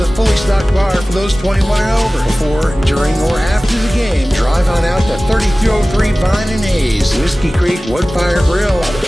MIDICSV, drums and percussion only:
0, 0, Header, 1, 2, 480
1, 0, Start_track
1, 0, Key_signature, 3, "minor"
1, 0, Tempo, 674157
1, 1148, Time_signature, 4, 2, 24, 8
1, 6446, End_track
2, 0, Start_track
2, 0, Title_t, "Drums"
2, 188, Note_on_c, 9, 36, 92
2, 191, Note_on_c, 9, 42, 90
2, 193, Note_on_c, 9, 83, 58
2, 259, Note_off_c, 9, 36, 0
2, 262, Note_off_c, 9, 42, 0
2, 264, Note_off_c, 9, 83, 0
2, 425, Note_on_c, 9, 42, 57
2, 425, Note_on_c, 9, 82, 56
2, 429, Note_on_c, 9, 36, 96
2, 429, Note_on_c, 9, 83, 80
2, 497, Note_off_c, 9, 42, 0
2, 497, Note_off_c, 9, 82, 0
2, 500, Note_off_c, 9, 36, 0
2, 501, Note_off_c, 9, 83, 0
2, 669, Note_on_c, 9, 38, 118
2, 670, Note_on_c, 9, 83, 51
2, 671, Note_on_c, 9, 42, 75
2, 675, Note_on_c, 9, 37, 93
2, 740, Note_off_c, 9, 38, 0
2, 741, Note_off_c, 9, 83, 0
2, 742, Note_off_c, 9, 42, 0
2, 747, Note_off_c, 9, 37, 0
2, 909, Note_on_c, 9, 42, 52
2, 909, Note_on_c, 9, 82, 55
2, 913, Note_on_c, 9, 83, 73
2, 980, Note_off_c, 9, 42, 0
2, 980, Note_off_c, 9, 82, 0
2, 984, Note_off_c, 9, 83, 0
2, 1147, Note_on_c, 9, 42, 90
2, 1148, Note_on_c, 9, 36, 108
2, 1151, Note_on_c, 9, 83, 51
2, 1218, Note_off_c, 9, 42, 0
2, 1220, Note_off_c, 9, 36, 0
2, 1222, Note_off_c, 9, 83, 0
2, 1381, Note_on_c, 9, 82, 55
2, 1391, Note_on_c, 9, 83, 71
2, 1452, Note_off_c, 9, 82, 0
2, 1462, Note_off_c, 9, 83, 0
2, 1625, Note_on_c, 9, 42, 76
2, 1629, Note_on_c, 9, 83, 60
2, 1634, Note_on_c, 9, 38, 114
2, 1640, Note_on_c, 9, 37, 91
2, 1697, Note_off_c, 9, 42, 0
2, 1700, Note_off_c, 9, 83, 0
2, 1705, Note_off_c, 9, 38, 0
2, 1711, Note_off_c, 9, 37, 0
2, 1863, Note_on_c, 9, 82, 51
2, 1869, Note_on_c, 9, 83, 66
2, 1871, Note_on_c, 9, 36, 93
2, 1934, Note_off_c, 9, 82, 0
2, 1940, Note_off_c, 9, 83, 0
2, 1942, Note_off_c, 9, 36, 0
2, 2110, Note_on_c, 9, 42, 88
2, 2112, Note_on_c, 9, 83, 58
2, 2181, Note_off_c, 9, 42, 0
2, 2183, Note_off_c, 9, 83, 0
2, 2345, Note_on_c, 9, 82, 57
2, 2349, Note_on_c, 9, 36, 100
2, 2349, Note_on_c, 9, 83, 80
2, 2416, Note_off_c, 9, 82, 0
2, 2420, Note_off_c, 9, 36, 0
2, 2420, Note_off_c, 9, 83, 0
2, 2589, Note_on_c, 9, 38, 115
2, 2589, Note_on_c, 9, 83, 52
2, 2590, Note_on_c, 9, 42, 76
2, 2595, Note_on_c, 9, 37, 93
2, 2660, Note_off_c, 9, 38, 0
2, 2661, Note_off_c, 9, 83, 0
2, 2662, Note_off_c, 9, 42, 0
2, 2666, Note_off_c, 9, 37, 0
2, 2828, Note_on_c, 9, 42, 53
2, 2828, Note_on_c, 9, 82, 54
2, 2833, Note_on_c, 9, 83, 80
2, 2899, Note_off_c, 9, 42, 0
2, 2899, Note_off_c, 9, 82, 0
2, 2904, Note_off_c, 9, 83, 0
2, 3067, Note_on_c, 9, 42, 91
2, 3068, Note_on_c, 9, 36, 113
2, 3069, Note_on_c, 9, 83, 51
2, 3138, Note_off_c, 9, 42, 0
2, 3139, Note_off_c, 9, 36, 0
2, 3141, Note_off_c, 9, 83, 0
2, 3302, Note_on_c, 9, 82, 54
2, 3311, Note_on_c, 9, 83, 70
2, 3373, Note_off_c, 9, 82, 0
2, 3382, Note_off_c, 9, 83, 0
2, 3546, Note_on_c, 9, 42, 73
2, 3549, Note_on_c, 9, 83, 56
2, 3554, Note_on_c, 9, 38, 116
2, 3561, Note_on_c, 9, 37, 93
2, 3617, Note_off_c, 9, 42, 0
2, 3620, Note_off_c, 9, 83, 0
2, 3625, Note_off_c, 9, 38, 0
2, 3632, Note_off_c, 9, 37, 0
2, 3784, Note_on_c, 9, 82, 51
2, 3788, Note_on_c, 9, 83, 70
2, 3791, Note_on_c, 9, 36, 92
2, 3855, Note_off_c, 9, 82, 0
2, 3859, Note_off_c, 9, 83, 0
2, 3862, Note_off_c, 9, 36, 0
2, 4027, Note_on_c, 9, 36, 90
2, 4030, Note_on_c, 9, 42, 89
2, 4031, Note_on_c, 9, 83, 59
2, 4098, Note_off_c, 9, 36, 0
2, 4101, Note_off_c, 9, 42, 0
2, 4102, Note_off_c, 9, 83, 0
2, 4265, Note_on_c, 9, 42, 58
2, 4265, Note_on_c, 9, 82, 56
2, 4268, Note_on_c, 9, 36, 99
2, 4269, Note_on_c, 9, 83, 77
2, 4337, Note_off_c, 9, 42, 0
2, 4337, Note_off_c, 9, 82, 0
2, 4340, Note_off_c, 9, 36, 0
2, 4341, Note_off_c, 9, 83, 0
2, 4507, Note_on_c, 9, 38, 118
2, 4508, Note_on_c, 9, 83, 51
2, 4509, Note_on_c, 9, 42, 76
2, 4514, Note_on_c, 9, 37, 94
2, 4579, Note_off_c, 9, 38, 0
2, 4579, Note_off_c, 9, 83, 0
2, 4580, Note_off_c, 9, 42, 0
2, 4585, Note_off_c, 9, 37, 0
2, 4748, Note_on_c, 9, 42, 53
2, 4748, Note_on_c, 9, 82, 52
2, 4752, Note_on_c, 9, 83, 75
2, 4819, Note_off_c, 9, 42, 0
2, 4819, Note_off_c, 9, 82, 0
2, 4823, Note_off_c, 9, 83, 0
2, 4986, Note_on_c, 9, 42, 87
2, 4987, Note_on_c, 9, 36, 112
2, 4991, Note_on_c, 9, 83, 48
2, 5057, Note_off_c, 9, 42, 0
2, 5059, Note_off_c, 9, 36, 0
2, 5062, Note_off_c, 9, 83, 0
2, 5221, Note_on_c, 9, 82, 56
2, 5231, Note_on_c, 9, 83, 70
2, 5292, Note_off_c, 9, 82, 0
2, 5303, Note_off_c, 9, 83, 0
2, 5464, Note_on_c, 9, 42, 76
2, 5468, Note_on_c, 9, 83, 61
2, 5472, Note_on_c, 9, 38, 113
2, 5479, Note_on_c, 9, 37, 89
2, 5536, Note_off_c, 9, 42, 0
2, 5539, Note_off_c, 9, 83, 0
2, 5544, Note_off_c, 9, 38, 0
2, 5550, Note_off_c, 9, 37, 0
2, 5702, Note_on_c, 9, 82, 51
2, 5708, Note_on_c, 9, 83, 68
2, 5711, Note_on_c, 9, 36, 93
2, 5774, Note_off_c, 9, 82, 0
2, 5779, Note_off_c, 9, 83, 0
2, 5782, Note_off_c, 9, 36, 0
2, 5949, Note_on_c, 9, 42, 86
2, 5949, Note_on_c, 9, 83, 59
2, 6020, Note_off_c, 9, 42, 0
2, 6021, Note_off_c, 9, 83, 0
2, 6184, Note_on_c, 9, 82, 57
2, 6186, Note_on_c, 9, 83, 82
2, 6187, Note_on_c, 9, 36, 98
2, 6255, Note_off_c, 9, 82, 0
2, 6258, Note_off_c, 9, 83, 0
2, 6259, Note_off_c, 9, 36, 0
2, 6446, End_track
0, 0, End_of_file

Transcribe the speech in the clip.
a fully stocked bar for those 21 and over. Before, during, or after the game, drive on out to 3203 Vine and Hays, Whiskey Creek Woodfire Grill,